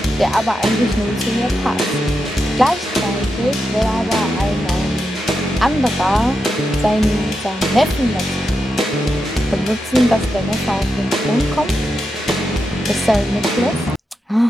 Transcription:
<<
  \new Staff \with { instrumentName = "Fingered electric bass" } { \clef bass \time 4/4 \key d \mixolydian \tempo 4 = 103 d,8 r8 c,8 r16 c,8. fis,8 r16 d8 r16 | d,8 r8 c,8 r16 c,8. fis,8 e,8 d,8 | d,8 r8 fis,,8 r16 fis,,8. c,8 r16 d8 r16 | d,8 r8 fis,,8 r16 fis,,8. c,8 r16 d8 r16 |
d,8 r8 fis,,8 r16 fis,,8. c,8 r16 d8 r16 | d,8 r8 fis,,8 r16 fis,,8. c,8 r16 fis,16 e,16 d,16 | }
  \new DrumStaff \with { instrumentName = "Drums" } \drummode { \time 4/4 <bd cymr>8 cymr8 <cymr sn>8 <bd cymr>8 cymr8 <bd cymr>8 <cymr sn>8 <bd cymr>16 sn16 | <bd cymr>8 cymr16 sn16 <cymr sn>8 <bd cymr>8 cymr8 <bd cymr>8 <cymr sn>8 <bd cymr>8 | <bd cymr>8 cymr16 sn16 <cymr sn>8 <bd cymr>8 cymr8 <bd cymr>8 <cymr sn>8 <bd cymr>8 | <bd cymr>8 cymr8 <cymr sn>8 <bd cymr>8 cymr8 <bd cymr>8 <cymr sn>8 <bd cymr>16 sn16 |
<bd cymr>8 cymr8 <cymr sn>8 <bd cymr>8 cymr8 <bd cymr>8 <cymr sn>8 <bd cymr>8 | <bd cymr>8 cymr16 sn16 <cymr sn>8 <bd cymr>8 cymr8 <bd cymr>8 <cymr sn>8 tommh16 tomfh16 | }
>>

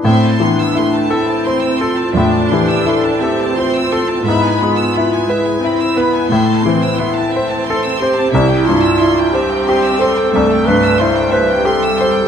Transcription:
<<
  \new Staff \with { instrumentName = "Violin section" } { \time 12/8 \key a \minor \tempo 4. = 59 << { c'''1. | b''2. c'''2.~ | c'''1. | } \\ { e''16 a''16 c'''16 e'''16 c'''16 a''16 e''16 a''16 c'''16 e'''16 c'''16 a''16 e''16 a''16 c'''16 e'''16 c'''16 a''16 e''16 a''16 c'''16 e'''16 c'''16 a''16 | e''16 gis''16 b''16 e'''16 b''16 gis''16 e''16 gis''16 b''16 e'''16 b''16 gis''16 e''16 a''16 c'''16 e'''16 c'''16 a''16 e''16 a''16 c'''16 e'''16 c'''16 a''16 | e''16 g''16 c'''16 e'''16 c'''16 g''16 e''16 g''16 c'''16 e'''16 c'''16 g''16 e''16 g''16 c'''16 e'''16 c'''16 g''16 e''16 g''16 c'''16 e'''16 c'''16 g''16 | } >> }
  \new Staff \with { instrumentName = "Clarinet" } { \time 12/8 \key a \minor e'8 d'4 e'4 f'4 g'8 a'8 g'8 f'4 | e'8 f'4 e'2.~ e'8 r8 g'8~ | g'8 f'4 g'4 a'4 b'8 c''8 b'8 a'4 | }
  \new Staff \with { instrumentName = "Grand piano" } { \time 12/8 \key a \minor a,8 e8 e'8 a'8 c''8 a'8 a,8 e8 e'8 a'8 c''8 a'8 | gis,8 gis8 e'8 b'8 e'8 b'8 a,8 e8 e'8 c''8 a'8 c''8 | c,8 g,8 e'8 c''8 g'8 c''8 c,8 g,8 e'8 c''8 g'8 c''8 | }
  \new Staff \with { instrumentName = "Viola section" } { \time 12/8 \key a \minor c'8 b8 a8 c'4. d'4. c'4. | b4. gis8 c'8 b8 a8 c'8 b8 c'4. | e'4. c'4. a4. g4. | }
  \new Staff \with { instrumentName = "Cello section" } { \clef bass \time 12/8 \key a \minor a,4. r4. e,4. r4. | gis,4. r4. a,4. r4. | c4. r4. g,4. r4. | }
>>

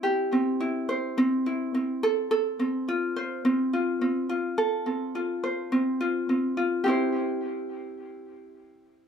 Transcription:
\new Staff \with { instrumentName = "Ukulele" } { \time 4/4 \key c \major \tempo 4 = 106 <c' e' g' c''>8 c'8 e'8 c''8 c'8 e'8 c'8 a'8 | a'8 c'8 f'8 c''8 c'8 f'8 c'8 f'8 | a'8 c'8 f'8 c''8 c'8 f'8 c'8 f'8 | <c' e' g' c''>1 | }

